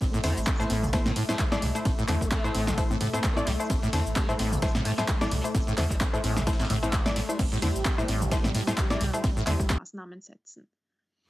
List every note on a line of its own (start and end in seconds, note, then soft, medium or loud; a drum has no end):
0.01 0.09 A1 loud
0.01 0.05 A2 medium
0.01 7.40 A3 medium
0.01 kick loud
0.01 ride medium
0.01 tambourine medium
0.01 high conga medium
0.01 shaker medium
0.13 0.19 A2 loud
0.13 snare soft
0.13 shaker soft
0.24 0.32 E2 medium
0.24 0.31 D3 medium
0.24 0.41 A3 medium
0.24 0.41 E4 medium
0.24 0.41 C5 medium
0.24 open hi-hat loud
0.24 open hi-hat medium
0.24 high conga soft
0.37 0.43 A1 loud
0.37 shaker medium
0.47 0.51 A3 medium
0.47 kick loud
0.47 snare loud
0.47 clap loud
0.47 ride medium
0.47 tambourine medium
0.47 high conga medium
0.47 shaker medium
0.60 0.65 A2 medium
0.60 0.76 A3 medium
0.60 0.76 E4 medium
0.60 0.76 C5 loud
0.60 shaker soft
0.70 1.10 A1 medium
0.70 0.84 A2 medium
0.70 snare medium
0.70 open hi-hat loud
0.70 tambourine medium
0.70 high conga soft
0.83 0.91 A1 medium
0.83 mid tom medium
0.83 shaker medium
0.93 1.11 A3 medium
0.93 0.97 A3 medium
0.93 1.11 E4 medium
0.93 1.11 C5 medium
0.93 kick loud
0.93 snare medium
0.93 ride medium
0.93 tambourine medium
0.93 shaker medium
1.06 1.11 A2 loud
1.06 snare medium
1.06 mid tom medium
1.06 high conga medium
1.06 shaker soft
1.16 1.23 A2 loud
1.16 open hi-hat loud
1.16 tambourine medium
1.29 1.35 A2 medium
1.29 1.38 A3 loud
1.29 1.38 E4 medium
1.29 1.38 C5 loud
1.29 snare medium
1.29 high conga soft
1.29 shaker medium
1.39 1.43 A3 medium
1.39 kick loud
1.39 snare loud
1.39 clap loud
1.39 ride medium
1.39 tambourine medium
1.39 shaker medium
1.52 1.58 A2 medium
1.52 1.61 A3 loud
1.52 1.61 E4 medium
1.52 1.61 D5 loud
1.52 snare medium
1.52 high conga medium
1.52 shaker soft
1.62 1.70 C2 medium
1.62 1.66 A2 medium
1.62 mid tom medium
1.62 open hi-hat loud
1.62 tambourine medium
1.75 1.91 A3 medium
1.75 1.91 E4 medium
1.75 1.91 C5 medium
1.75 closed hi-hat soft
1.75 shaker medium
1.85 1.94 A1 loud
1.85 1.90 A2 medium
1.85 kick loud
1.85 ride medium
1.85 tambourine medium
1.85 high conga medium
1.85 shaker medium
1.98 2.04 A2 loud
1.98 shaker soft
2.08 2.17 E2 medium
2.08 2.15 D3 medium
2.08 2.26 A3 medium
2.08 2.26 E4 medium
2.08 2.26 C5 medium
2.08 snare soft
2.08 clap medium
2.08 open hi-hat loud
2.08 tambourine medium
2.08 high conga soft
2.21 2.28 A1 loud
2.21 kick medium
2.21 closed hi-hat soft
2.21 shaker medium
2.31 2.36 A3 medium
2.31 kick loud
2.31 snare loud
2.31 clap loud
2.31 ride medium
2.31 tambourine medium
2.31 high conga medium
2.31 shaker medium
2.44 2.50 A2 medium
2.44 2.61 A3 medium
2.44 2.61 E4 medium
2.44 2.61 C5 loud
2.44 shaker soft
2.55 2.95 A1 medium
2.55 2.69 A2 medium
2.55 open hi-hat loud
2.55 tambourine medium
2.55 high conga soft
2.67 2.76 A1 medium
2.67 snare medium
2.67 mid tom medium
2.67 shaker medium
2.78 2.95 A3 medium
2.78 2.82 A3 medium
2.78 2.95 E4 medium
2.78 2.95 C5 medium
2.78 kick loud
2.78 ride medium
2.78 tambourine medium
2.78 shaker medium
2.90 2.96 A2 loud
2.90 high conga medium
2.90 shaker soft
3.01 3.08 A2 loud
3.01 mid tom medium
3.01 open hi-hat loud
3.01 tambourine medium
3.13 3.19 A2 medium
3.13 3.23 A3 loud
3.13 3.23 E4 medium
3.13 3.23 C5 loud
3.13 closed hi-hat soft
3.13 high conga soft
3.13 shaker medium
3.24 3.28 A3 medium
3.24 kick loud
3.24 snare loud
3.24 clap loud
3.24 ride medium
3.24 tambourine medium
3.24 shaker medium
3.36 3.42 A2 medium
3.36 3.46 A3 medium
3.36 3.46 E4 medium
3.36 3.46 D5 loud
3.36 snare soft
3.36 high conga medium
3.36 shaker soft
3.47 3.55 C2 medium
3.47 3.51 A2 medium
3.47 snare medium
3.47 snare soft
3.47 open hi-hat loud
3.47 tambourine medium
3.60 3.76 A3 medium
3.60 3.76 E4 medium
3.60 3.76 C5 medium
3.60 shaker medium
3.70 3.78 A1 loud
3.70 3.74 A2 medium
3.70 kick loud
3.70 ride medium
3.70 tambourine medium
3.70 high conga medium
3.70 shaker medium
3.83 3.88 A2 loud
3.83 snare soft
3.83 shaker soft
3.93 4.01 E2 loud
3.93 4.00 D3 medium
3.93 4.11 A3 medium
3.93 4.11 E4 medium
3.93 4.11 C5 medium
3.93 open hi-hat medium
3.93 open hi-hat loud
3.93 high conga soft
4.06 4.12 A1 loud
4.06 shaker medium
4.16 4.20 A3 medium
4.16 kick loud
4.16 snare loud
4.16 clap loud
4.16 ride medium
4.16 tambourine medium
4.16 high conga medium
4.16 shaker medium
4.29 4.34 A2 medium
4.29 4.45 A3 medium
4.29 4.45 E4 medium
4.29 4.45 C5 loud
4.29 shaker soft
4.39 4.79 A1 medium
4.39 4.53 A2 medium
4.39 snare loud
4.39 open hi-hat loud
4.39 tambourine medium
4.39 high conga soft
4.52 4.60 A1 medium
4.52 mid tom medium
4.52 shaker medium
4.62 4.80 A3 medium
4.62 4.66 A3 medium
4.62 4.80 E4 medium
4.62 4.80 C5 medium
4.62 kick loud
4.62 snare medium
4.62 ride medium
4.62 tambourine medium
4.62 shaker medium
4.75 4.81 A2 loud
4.75 snare medium
4.75 snare loud
4.75 mid tom medium
4.75 tambourine medium
4.75 high conga medium
4.75 shaker soft
4.85 4.92 A2 loud
4.85 open hi-hat loud
4.98 5.04 A2 medium
4.98 5.08 A3 loud
4.98 5.08 E4 medium
4.98 5.08 C5 loud
4.98 snare medium
4.98 tambourine medium
4.98 high conga soft
4.98 shaker medium
5.08 5.13 A3 medium
5.08 kick loud
5.08 snare loud
5.08 clap loud
5.08 ride medium
5.08 tambourine medium
5.08 shaker medium
5.21 5.27 A2 medium
5.21 5.31 A3 medium
5.21 5.31 E4 medium
5.21 5.31 D5 loud
5.21 snare medium
5.21 high conga medium
5.21 shaker soft
5.31 5.40 C2 medium
5.31 5.36 A2 medium
5.31 mid tom medium
5.31 open hi-hat loud
5.31 tambourine medium
5.44 5.61 A3 medium
5.44 5.61 E4 medium
5.44 5.61 C5 medium
5.44 closed hi-hat soft
5.44 shaker medium
5.54 5.63 A1 loud
5.54 5.59 A2 medium
5.54 kick loud
5.54 ride medium
5.54 tambourine medium
5.54 high conga medium
5.54 shaker medium
5.67 5.73 A2 loud
5.67 shaker soft
5.78 5.86 E2 loud
5.78 5.85 D3 medium
5.78 5.95 A3 medium
5.78 5.95 E4 medium
5.78 5.95 C5 medium
5.78 snare soft
5.78 clap medium
5.78 open hi-hat loud
5.78 tambourine medium
5.78 high conga soft
5.90 5.97 A1 loud
5.90 kick medium
5.90 closed hi-hat soft
5.90 shaker medium
6.01 6.05 A3 medium
6.01 kick loud
6.01 snare loud
6.01 clap loud
6.01 ride medium
6.01 tambourine medium
6.01 high conga medium
6.01 shaker medium
6.13 6.19 A2 medium
6.13 6.30 A3 medium
6.13 6.30 E4 medium
6.13 6.30 C5 loud
6.13 shaker soft
6.24 6.64 A1 medium
6.24 6.38 A2 medium
6.24 open hi-hat loud
6.24 tambourine medium
6.24 high conga soft
6.37 6.45 A1 medium
6.37 snare medium
6.37 mid tom medium
6.37 shaker medium
6.47 6.51 A3 medium
6.47 6.65 A3 medium
6.47 6.65 E4 medium
6.47 6.65 C5 medium
6.47 kick loud
6.47 snare medium
6.47 ride medium
6.47 tambourine medium
6.47 shaker medium
6.53 snare medium
6.53 tambourine medium
6.60 6.65 A2 loud
6.60 snare medium
6.60 tambourine medium
6.60 high conga medium
6.60 shaker soft
6.65 snare medium
6.65 tambourine medium
6.70 7.22 A1 loud
6.70 6.77 A2 loud
6.70 mid tom medium
6.70 open hi-hat loud
6.70 tambourine medium
6.83 6.88 A2 medium
6.83 6.92 A3 loud
6.83 6.92 E4 medium
6.83 6.92 C5 loud
6.83 closed hi-hat soft
6.83 high conga soft
6.83 shaker medium
6.93 6.97 A3 medium
6.93 kick loud
6.93 snare loud
6.93 clap loud
6.93 ride medium
6.93 tambourine medium
6.93 shaker medium
7.06 7.11 A2 medium
7.06 7.15 A3 medium
7.06 7.15 E4 medium
7.06 7.15 D5 loud
7.06 snare medium
7.06 high conga medium
7.06 shaker soft
7.16 7.20 A2 medium
7.16 snare soft
7.16 snare medium
7.16 open hi-hat loud
7.16 tambourine medium
7.29 7.45 A3 medium
7.29 7.45 E4 medium
7.29 7.45 C5 medium
7.29 shaker medium
7.39 7.47 A1 loud
7.39 7.43 A2 medium
7.39 9.78 G3 medium
7.39 kick loud
7.39 ride medium
7.39 tambourine medium
7.39 crash medium
7.39 high conga medium
7.39 shaker medium
7.52 7.58 A2 loud
7.52 snare soft
7.52 shaker soft
7.62 7.70 E2 medium
7.62 7.69 D3 medium
7.62 7.80 A3 medium
7.62 7.80 E4 medium
7.62 7.80 C5 medium
7.62 open hi-hat medium
7.62 open hi-hat loud
7.62 high conga soft
7.75 7.82 A1 loud
7.75 shaker medium
7.85 7.90 A3 medium
7.85 kick loud
7.85 snare loud
7.85 clap loud
7.85 ride medium
7.85 tambourine medium
7.85 high conga medium
7.85 shaker medium
7.98 8.04 A2 medium
7.98 8.14 A3 medium
7.98 8.14 E4 medium
7.98 8.14 C5 loud
7.98 shaker soft
8.08 8.49 A1 medium
8.08 8.23 A2 medium
8.08 snare medium
8.08 open hi-hat loud
8.08 tambourine medium
8.08 high conga soft
8.21 8.30 A1 medium
8.21 mid tom loud
8.21 shaker medium
8.31 8.49 A3 medium
8.31 8.36 A3 medium
8.31 8.49 E4 medium
8.31 8.49 C5 medium
8.31 kick loud
8.31 snare medium
8.31 ride medium
8.31 tambourine medium
8.31 shaker medium
8.44 8.50 A2 loud
8.44 snare medium
8.44 mid tom medium
8.44 high conga medium
8.44 shaker soft
8.54 8.62 A2 loud
8.54 open hi-hat loud
8.54 tambourine medium
8.67 8.73 A2 medium
8.67 8.77 A3 loud
8.67 8.77 E4 medium
8.67 8.77 C5 loud
8.67 snare medium
8.67 high conga soft
8.67 shaker medium
8.78 8.82 A3 medium
8.78 kick loud
8.78 snare loud
8.78 clap loud
8.78 ride medium
8.78 tambourine medium
8.78 shaker medium
8.90 8.96 A2 medium
8.90 9.00 A3 medium
8.90 9.00 E4 medium
8.90 9.00 D5 loud
8.90 snare medium
8.90 high conga medium
8.90 shaker soft
9.01 9.09 C2 medium
9.01 9.05 A2 medium
9.01 mid tom medium
9.01 open hi-hat loud
9.01 tambourine medium
9.13 9.30 A3 medium
9.13 9.30 E4 medium
9.13 9.30 C5 medium
9.13 closed hi-hat soft
9.13 shaker medium
9.24 9.32 A1 loud
9.24 9.28 A2 medium
9.24 kick loud
9.24 ride medium
9.24 tambourine medium
9.24 high conga medium
9.24 shaker medium
9.36 9.42 A2 loud
9.36 shaker soft
9.47 9.55 E2 loud
9.47 9.54 D3 medium
9.47 9.65 A3 medium
9.47 9.65 E4 medium
9.47 9.65 C5 medium
9.47 snare soft
9.47 clap medium
9.47 open hi-hat loud
9.47 tambourine medium
9.47 high conga soft
9.60 9.66 A1 loud
9.60 kick medium
9.60 closed hi-hat soft
9.60 shaker medium
9.70 9.74 A3 medium
9.70 kick loud
9.70 snare loud
9.70 clap loud
9.70 ride medium
9.70 tambourine medium
9.70 high conga medium
9.70 shaker medium